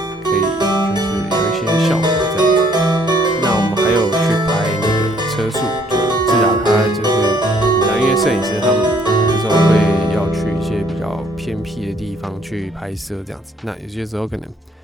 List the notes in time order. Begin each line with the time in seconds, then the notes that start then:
Already playing: E3 G4 E5
0.25 F#4
0.43 E4
0.60 G3 G4 E5
0.96 A4 F#5
1.31 F#3 B4 E5
1.67 E3 D5
1.85 C5
2.03 D#3 A4 B4
2.20 G4
2.38 F#3 F#4 D#5
2.56 A4
2.73 E3 G4 E5
3.08 F#4 D5
3.25 C5
3.43 G3 G4 B4
3.77 F#3 A4 D5
3.96 B4
4.12 E3 G4 E5
4.30 A4
4.48 D3 B4
4.65 C5
4.82 A2 A4 C5
5.18 D3 B4
5.54 C3 A4
5.91 B2 G4
6.10 F#4
6.28 A#2 E4 C#5
6.66 G#2 G#4
7.04 B2 G4 F#5
7.23 D4
7.42 A2 E4
7.62 F#4
7.81 G2 G4
8.02 F#4
8.22 E4
8.42 D4
8.62 B2 D#4
8.83 E4
9.06 A2 F#4
9.28 G4
9.50 E2 E3 G3 G4 E5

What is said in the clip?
可以就是有一些效果这样子。那我们还有去拍那个车速，就自打他就是你知道，因为摄影师他们有时候会要去一些比较偏僻的地方去拍摄这样子，那有些时候可能。